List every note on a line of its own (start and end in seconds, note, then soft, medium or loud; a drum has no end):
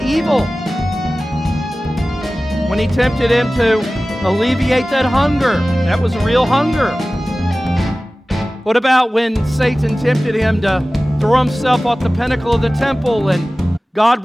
0.00 0.11 G#1 loud
0.00 0.12 D#4 medium
0.00 0.15 D#5 medium
0.12 0.38 G#2 medium
0.12 0.34 F3 medium
0.12 0.34 A#3 medium
0.12 0.29 A#3 soft
0.12 0.29 C#4 medium
0.12 0.34 D#4 medium
0.12 0.63 F4 medium
0.12 0.29 F#4 soft
0.12 0.34 G#4 medium
0.12 0.34 C#5 medium
0.12 closed hi-hat medium
0.12 low conga soft
0.16 0.69 F5 medium
0.26 low conga medium
0.38 0.55 D#3 medium
0.38 0.81 F3 medium
0.38 0.81 A#3 medium
0.38 0.56 A#3 medium
0.38 0.56 C#4 medium
0.38 0.81 D#4 medium
0.38 0.56 F#4 medium
0.38 0.81 G#4 medium
0.38 0.82 D#5 medium
0.38 kick medium
0.38 closed hi-hat medium
0.38 high conga medium
0.52 low conga soft
0.66 0.82 D#3 soft
0.66 0.82 A#3 medium
0.66 0.82 C#4 medium
0.66 0.82 F#4 medium
0.66 1.17 F#4 medium
0.66 1.20 F#5 medium
0.66 snare loud
0.66 closed hi-hat medium
0.79 0.92 F#1 medium
0.79 low conga medium
0.92 1.08 D#3 medium
0.92 1.13 F3 medium
0.92 1.13 A#3 medium
0.92 1.09 A#3 medium
0.92 1.09 C#4 medium
0.92 1.14 D#4 medium
0.92 1.09 F#4 medium
0.92 1.14 G#4 medium
0.92 1.14 D#5 medium
0.92 muted fingered electric bass stroke soft
0.92 closed hi-hat medium
0.92 high conga medium
0.92 low conga soft
1.05 1.18 D#2 medium
1.18 1.60 F3 medium
1.18 1.61 A#3 medium
1.18 1.35 A#3 soft
1.18 1.35 C#4 soft
1.18 1.61 D#4 medium
1.18 1.34 F#4 medium
1.18 1.61 G#4 medium
1.18 1.95 G#4 medium
1.18 1.61 C#5 medium
1.18 1.95 G#5 medium
1.18 closed hi-hat medium
1.32 1.57 D#2 medium
1.32 low conga medium
1.44 1.61 D#3 medium
1.44 1.61 A#3 medium
1.44 1.61 C#4 medium
1.44 1.61 F#4 medium
1.44 kick medium
1.44 closed hi-hat medium
1.44 high conga medium
1.59 low conga soft
1.71 1.92 F3 medium
1.71 1.92 A#3 medium
1.71 1.88 A#3 soft
1.71 1.88 C#4 soft
1.71 1.93 D#4 medium
1.71 1.87 F#4 medium
1.71 1.93 G#4 medium
1.71 1.93 A#4 medium
1.71 closed hi-hat medium
1.71 low conga soft
1.85 1.97 D#2 medium
1.85 low conga soft
1.97 2.11 C#2 medium
1.97 2.14 D#3 medium
1.97 2.40 F3 medium
1.97 2.14 A#3 medium
1.97 2.40 A#3 medium
1.97 2.14 C#4 medium
1.97 2.40 D#4 medium
1.97 2.24 F4 medium
1.97 2.14 F#4 medium
1.97 2.40 G#4 medium
1.97 2.40 A#4 medium
1.97 2.22 F5 medium
1.97 kick medium
1.97 closed hi-hat medium
1.97 high conga medium
2.12 2.24 G#1 medium
2.23 2.41 D#3 medium
2.23 2.41 A#3 medium
2.23 2.41 C#4 medium
2.23 2.40 F#4 medium
2.23 2.79 D#5 medium
2.23 snare loud
2.23 closed hi-hat medium
2.27 2.81 D#4 medium
2.38 2.75 C#2 medium
2.50 2.67 D#3 medium
2.50 2.72 F3 medium
2.50 2.67 A#3 medium
2.50 2.72 A#3 medium
2.50 2.67 C#4 medium
2.50 2.72 D#4 medium
2.50 2.67 F#4 medium
2.50 2.72 G#4 medium
2.50 2.73 C#5 medium
2.50 closed hi-hat medium
2.50 high conga medium
2.76 2.89 F#1 medium
2.76 3.03 F3 medium
2.76 3.04 A#3 soft
2.76 2.93 A#3 soft
2.76 2.93 C#4 soft
2.76 3.04 D#4 medium
2.76 2.93 F#4 soft
2.76 3.04 G#4 medium
2.76 3.04 C5 medium
2.76 snare medium
2.76 low conga soft
2.89 floor tom medium
2.89 low conga medium
3.02 3.28 C2 medium
3.02 3.19 F3 medium
3.02 3.25 G3 medium
3.02 3.19 A#3 medium
3.02 3.25 C4 medium
3.02 3.19 D4 medium
3.02 3.25 F4 medium
3.02 3.29 F4 medium
3.02 3.19 G4 medium
3.02 3.25 A#4 medium
3.02 3.25 D5 medium
3.02 3.27 F5 medium
3.02 kick loud
3.02 closed hi-hat medium
3.02 high conga medium
3.02 low conga soft
3.29 3.55 C3 medium
3.29 3.51 G3 medium
3.29 3.46 A#3 soft
3.29 3.51 C4 medium
3.29 3.46 D4 soft
3.29 3.80 E4 medium
3.29 3.51 F4 medium
3.29 3.45 G4 soft
3.29 3.51 A#4 medium
3.29 3.51 D5 medium
3.29 3.80 E5 medium
3.29 closed hi-hat soft
3.44 low conga medium
3.56 3.72 F3 medium
3.56 3.98 G3 medium
3.56 3.72 A#3 medium
3.56 3.98 C4 medium
3.56 3.72 D4 medium
3.56 3.99 F4 medium
3.56 3.72 G4 medium
3.56 3.99 A#4 medium
3.56 3.99 F5 medium
3.56 kick medium
3.56 closed hi-hat medium
3.56 high conga medium
3.71 low conga soft
3.81 3.98 F3 medium
3.81 3.98 A#3 medium
3.81 3.98 D4 medium
3.81 3.98 G4 medium
3.81 4.60 E5 medium
3.81 snare loud
3.81 closed hi-hat medium
3.86 4.59 E4 medium
3.95 4.08 A#1 medium
3.95 low conga medium
4.08 4.25 F3 medium
4.08 4.29 G3 medium
4.08 4.25 A#3 medium
4.08 4.30 C4 medium
4.08 4.25 D4 medium
4.08 4.30 F4 medium
4.08 4.25 G4 medium
4.08 4.30 A#4 medium
4.08 4.30 C5 medium
4.08 muted fingered electric bass stroke soft
4.08 closed hi-hat medium
4.08 high conga medium
4.08 low conga soft
4.22 4.34 G2 medium
4.34 4.78 G3 medium
4.34 4.51 A#3 soft
4.34 4.78 C4 medium
4.34 4.51 D4 soft
4.34 4.78 F4 medium
4.34 4.51 G4 soft
4.34 4.78 A#4 medium
4.34 closed hi-hat medium
4.39 4.79 D5 medium
4.48 4.73 G2 medium
4.48 low conga medium
4.60 4.77 F3 medium
4.60 4.77 A#3 medium
4.60 4.77 D4 medium
4.60 4.78 G4 medium
4.60 5.42 F5 medium
4.60 kick medium
4.60 closed hi-hat medium
4.60 high conga medium
4.60 low conga soft
4.64 5.38 F4 medium
4.88 5.09 G3 medium
4.88 5.04 A#3 soft
4.88 5.09 C4 medium
4.88 5.04 D4 soft
4.88 5.09 F4 medium
4.88 5.04 G4 medium
4.88 5.10 A#4 medium
4.88 5.10 D5 medium
4.88 closed hi-hat medium
4.88 low conga soft
5.01 5.14 G2 medium
5.01 low conga medium
5.14 5.27 F2 medium
5.14 5.30 F3 medium
5.14 5.56 G3 medium
5.14 5.30 A#3 medium
5.14 5.56 C4 medium
5.14 5.30 D4 medium
5.14 5.56 F4 medium
5.14 5.31 G4 medium
5.14 5.56 A#4 medium
5.14 5.57 C5 medium
5.14 kick medium
5.14 closed hi-hat medium
5.14 high conga medium
5.27 5.40 C2 medium
5.27 low conga soft
5.40 5.57 F3 medium
5.40 5.57 A#3 medium
5.40 5.97 C4 medium
5.40 5.57 D4 medium
5.40 5.56 G4 medium
5.40 5.96 C5 medium
5.40 snare loud
5.40 closed hi-hat medium
5.54 5.91 F2 medium
5.54 low conga medium
5.67 5.83 F3 medium
5.67 5.88 G3 medium
5.67 5.83 A#3 medium
5.67 5.88 C4 medium
5.67 5.83 D4 medium
5.67 5.88 F4 medium
5.67 5.83 G4 medium
5.67 5.88 A#4 medium
5.67 5.89 F5 medium
5.67 closed hi-hat medium
5.67 high conga medium
5.67 low conga soft
5.93 6.06 F2 medium
5.93 6.20 G3 medium
5.93 6.10 A#3 soft
5.93 6.20 C4 medium
5.93 6.09 D4 soft
5.93 6.21 F4 medium
5.93 6.09 G4 medium
5.93 6.21 A#4 medium
5.93 6.20 C5 medium
5.93 closed hi-hat medium
6.08 low conga medium
6.12 6.20 F4 medium
6.12 6.18 F5 medium
6.18 6.45 A#1 loud
6.18 6.35 F3 medium
6.18 6.41 F3 medium
6.18 6.41 A#3 medium
6.18 6.36 C4 medium
6.18 6.36 D#4 medium
6.18 6.45 D#4 medium
6.18 6.41 D#4 medium
6.18 6.36 G#4 medium
6.18 6.41 G#4 medium
6.18 6.42 C5 medium
6.18 6.44 D#5 medium
6.18 kick medium
6.18 closed hi-hat medium
6.18 high conga medium
6.18 low conga soft
6.45 6.71 A#2 loud
6.45 6.67 F3 medium
6.45 6.67 A#3 medium
6.45 6.63 C4 soft
6.45 6.67 D#4 medium
6.45 6.62 D#4 soft
6.45 6.96 F4 medium
6.45 6.62 G#4 medium
6.45 6.67 G#4 medium
6.45 6.67 C5 medium
6.45 7.00 F5 medium
6.45 closed hi-hat medium
6.45 low conga soft
6.73 6.88 F3 medium
6.73 7.15 F3 medium
6.73 7.15 A#3 medium
6.73 6.89 C4 medium
6.73 6.89 D#4 medium
6.73 7.15 D#4 medium
6.73 6.89 G#4 medium
6.73 7.15 G#4 medium
6.73 7.16 D#5 medium
6.73 kick medium
6.73 closed hi-hat medium
6.73 high conga medium
6.88 low conga soft
6.99 7.15 F3 medium
6.99 7.15 C4 medium
6.99 7.15 D#4 medium
6.99 7.15 G#4 medium
6.99 7.49 G#4 medium
6.99 7.51 G#5 medium
6.99 snare loud
6.99 closed hi-hat medium
7.13 7.25 G#1 medium
7.13 low conga medium
7.25 7.46 F3 medium
7.25 7.41 F3 medium
7.25 7.46 A#3 medium
7.25 7.41 C4 medium
7.25 7.46 D#4 medium
7.25 7.42 D#4 medium
7.25 7.46 G#4 medium
7.25 7.42 G#4 medium
7.25 7.47 C5 medium
7.25 muted fingered electric bass stroke soft
7.25 closed hi-hat medium
7.25 high conga medium
7.25 low conga soft
7.39 7.51 F2 medium
7.51 7.79 F3 medium
7.51 7.79 A#3 medium
7.51 7.68 C4 soft
7.51 7.68 D#4 soft
7.51 7.79 D#4 medium
7.51 7.76 G4 medium
7.51 7.67 G#4 soft
7.51 7.79 G#4 medium
7.51 7.80 C5 medium
7.51 7.77 G5 medium
7.51 closed hi-hat medium
7.64 7.77 F2 medium
7.64 low conga medium
7.77 7.88 A1 medium
7.77 7.86 A3 medium
7.77 7.87 A3 medium
7.77 7.86 C#4 loud
7.77 7.87 C#4 loud
7.77 7.86 E4 medium
7.77 7.87 E4 medium
7.77 7.86 G4 loud
7.77 7.86 A4 medium
7.77 7.86 E5 loud
7.77 7.86 G5 medium
7.77 7.86 A5 medium
7.77 kick medium
7.77 snare medium
7.77 high conga loud
8.30 8.41 A1 medium
8.30 8.39 A3 medium
8.30 8.39 C#4 medium
8.30 8.40 C#4 loud
8.30 8.39 E4 medium
8.30 8.40 E4 medium
8.30 8.39 G4 medium
8.30 8.39 A4 medium
8.30 8.40 E5 medium
8.30 8.40 G5 medium
8.30 8.40 A5 medium
8.30 kick medium
8.30 snare medium
8.30 high conga loud
9.35 9.61 D2 loud
9.35 9.57 D3 medium
9.35 9.52 F3 medium
9.35 9.57 G3 medium
9.35 9.52 C4 medium
9.35 9.57 C4 medium
9.35 9.52 E4 medium
9.35 9.57 F4 medium
9.35 9.52 A4 medium
9.35 9.57 A4 medium
9.35 kick medium
9.35 ride medium
9.35 high conga medium
9.35 low conga soft
9.50 low conga soft
9.61 9.83 D3 medium
9.61 9.83 G3 medium
9.61 9.83 C4 medium
9.61 9.83 F4 medium
9.61 9.84 A4 medium
9.61 ride medium
9.61 low conga medium
9.75 9.88 D2 medium
9.86 10.30 D3 medium
9.86 10.05 F3 medium
9.86 10.30 G3 medium
9.86 10.30 C4 medium
9.86 10.05 C4 medium
9.86 10.05 E4 medium
9.86 10.30 F4 medium
9.86 10.30 A4 medium
9.86 10.05 A4 medium
9.86 ride medium
9.86 high conga medium
10.01 10.14 D3 medium
10.15 10.31 F3 medium
10.15 10.31 C4 medium
10.15 10.31 E4 medium
10.15 10.31 A4 medium
10.15 snare loud
10.15 ride medium
10.15 low conga soft
10.28 muted fingered electric bass stroke soft
10.28 low conga soft
10.40 10.54 F2 medium
10.40 10.62 D3 medium
10.40 10.62 G3 medium
10.40 10.62 C4 medium
10.40 10.62 F4 medium
10.40 10.63 A4 medium
10.40 ride medium
10.40 high conga medium
10.40 low conga medium
10.56 10.68 A#4 medium
10.66 10.81 C2 medium
10.66 11.09 D3 medium
10.66 11.09 G3 medium
10.66 11.10 C4 medium
10.66 10.85 C4 soft
10.66 10.84 E4 soft
10.66 11.10 F4 medium
10.66 10.84 A4 soft
10.66 11.04 A4 medium
10.66 10.80 C5 medium
10.66 ride medium
10.80 10.94 D5 medium
10.80 low conga medium
10.92 11.20 D2 loud
10.92 11.10 F3 medium
10.92 11.10 C4 medium
10.92 11.11 E4 medium
10.92 11.11 A4 medium
10.92 11.06 E5 medium
10.92 kick loud
10.92 ride medium
10.92 high conga loud
10.92 low conga soft
11.05 11.14 A4 medium
11.05 low conga soft
11.20 11.41 D3 medium
11.20 11.42 G3 medium
11.20 11.42 C4 medium
11.20 11.42 F4 medium
11.20 11.42 C5 medium
11.20 ride medium
11.20 low conga medium
11.34 11.47 D2 medium
11.46 11.89 D3 medium
11.46 11.63 F3 medium
11.46 11.89 G3 medium
11.46 11.89 C4 medium
11.46 11.63 C4 medium
11.46 11.63 E4 medium
11.46 11.89 F4 medium
11.46 11.64 A4 medium
11.46 11.89 C5 medium
11.46 ride medium
11.46 high conga medium
11.60 11.73 D3 medium
11.60 low conga medium
11.72 11.90 F3 medium
11.72 11.90 C4 medium
11.72 11.90 E4 medium
11.72 11.90 A4 medium
11.72 11.86 D5 medium
11.72 snare loud
11.72 ride medium
11.72 low conga soft
11.87 12.00 B4 medium
11.87 muted fingered electric bass stroke soft
11.87 low conga soft
11.99 12.13 F2 medium
11.99 12.20 D3 medium
11.99 12.21 G3 medium
11.99 12.21 C4 medium
11.99 12.21 F4 medium
11.99 12.21 A4 medium
11.99 12.13 C5 medium
11.99 ride medium
11.99 high conga medium
11.99 low conga medium
12.15 12.27 D5 medium
12.25 12.39 C2 medium
12.25 12.68 D3 medium
12.25 12.68 G3 medium
12.25 12.68 C4 medium
12.25 12.43 C4 soft
12.25 12.43 E4 soft
12.25 12.68 F4 medium
12.25 12.42 A4 soft
12.25 12.69 A4 medium
12.25 12.40 F5 medium
12.25 ride medium
12.40 12.53 G5 medium
12.40 low conga medium
12.52 12.78 D2 loud
12.52 12.69 F3 medium
12.52 12.69 C4 medium
12.52 12.69 E4 medium
12.52 12.69 A4 medium
12.52 12.67 F5 medium
12.52 kick loud
12.52 ride medium
12.52 high conga medium
12.52 low conga soft
12.68 12.80 G5 medium
12.68 low conga soft
12.78 13.00 D3 medium
12.78 13.00 G3 medium
12.78 13.00 C4 medium
12.78 13.00 F4 medium
12.78 13.00 C5 medium
12.78 12.87 F5 medium
12.78 ride medium
12.78 low conga medium
12.90 13.05 D2 medium
12.90 12.98 E5 medium
12.97 13.06 D5 medium
13.05 13.47 D3 medium
13.05 13.21 F3 medium
13.05 13.47 G3 medium
13.05 13.47 C4 medium
13.05 13.22 C4 medium
13.05 13.22 E4 medium
13.05 13.48 F4 medium
13.05 13.19 A4 medium
13.05 13.22 A4 medium
13.05 13.20 C5 medium
13.05 muted fingered electric bass stroke soft
13.05 ride medium
13.05 high conga medium
13.18 13.31 D3 medium
13.18 13.33 A4 medium
13.18 low conga medium
13.31 13.48 F3 soft
13.31 13.48 C4 medium
13.31 13.48 E4 medium
13.31 13.46 G4 medium
13.31 13.48 A4 medium
13.31 snare loud
13.31 ride medium
13.31 low conga soft
13.46 13.60 A#4 medium
13.46 muted fingered electric bass stroke soft
13.46 low conga soft
13.57 13.71 F2 medium
13.57 13.78 D3 medium
13.57 13.78 G3 medium
13.57 13.78 C4 medium
13.57 13.78 F4 medium
13.57 13.78 A4 medium
13.57 ride medium
13.57 high conga medium
13.57 low conga medium
13.62 13.73 C5 medium
13.75 13.78 F5 medium